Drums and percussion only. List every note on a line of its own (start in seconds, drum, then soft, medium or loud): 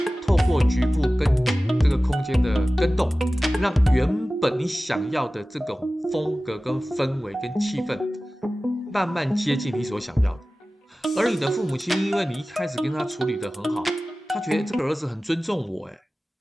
0.07 cross-stick loud
0.07 closed hi-hat medium
0.28 kick loud
0.39 kick loud
0.39 clap medium
0.39 open hi-hat medium
0.60 kick loud
0.60 closed hi-hat medium
0.94 closed hi-hat medium
1.26 kick loud
1.26 closed hi-hat medium
1.37 closed hi-hat medium
1.47 clap loud
1.47 closed hi-hat medium
1.81 kick loud
1.91 closed hi-hat medium
2.13 closed hi-hat medium
2.34 kick loud
2.34 closed hi-hat medium
2.68 closed hi-hat medium
2.99 closed hi-hat medium
3.11 closed hi-hat medium
3.21 closed hi-hat medium
3.27 closed hi-hat medium
3.33 closed hi-hat medium
3.38 closed hi-hat medium
3.43 clap loud
3.54 cross-stick loud
3.54 closed hi-hat medium
3.76 kick loud
3.86 kick loud
3.86 closed hi-hat medium
4.08 closed hi-hat medium
4.41 closed hi-hat medium
4.73 closed hi-hat medium
4.85 closed hi-hat medium
4.95 closed hi-hat medium
5.38 closed hi-hat medium
5.60 closed hi-hat medium
5.82 closed hi-hat medium
6.15 closed hi-hat medium
6.47 closed hi-hat medium
6.59 closed hi-hat medium
6.69 closed hi-hat medium
6.80 closed hi-hat soft
7.02 closed hi-hat medium
7.34 closed hi-hat medium
7.56 closed hi-hat medium
7.89 closed hi-hat medium
8.21 closed hi-hat medium
8.33 closed hi-hat medium
8.43 clap loud
8.43 closed hi-hat medium
8.86 closed hi-hat medium
9.08 closed hi-hat medium
9.30 closed hi-hat medium
9.63 closed hi-hat medium
9.95 closed hi-hat medium
10.07 closed hi-hat medium
10.17 kick loud
10.17 snare medium
11.04 closed hi-hat medium
11.04 crash medium
11.37 closed hi-hat medium
11.69 closed hi-hat medium
11.81 closed hi-hat medium
11.91 clap loud
11.91 closed hi-hat medium
12.34 closed hi-hat medium
12.56 closed hi-hat medium
12.78 closed hi-hat medium
13.11 closed hi-hat medium
13.43 closed hi-hat medium
13.54 closed hi-hat medium
13.65 closed hi-hat medium
13.76 closed hi-hat soft
13.86 clap loud
13.98 closed hi-hat medium
14.30 closed hi-hat medium
14.51 closed hi-hat medium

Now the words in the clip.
透过局部跟这个空间的跟动，让原本你想要的这种风格跟氛围跟气氛，慢慢接近你所想要的。而你的父母亲，因为你一开始跟他处理的很好，他觉得这个儿子很尊重我，诶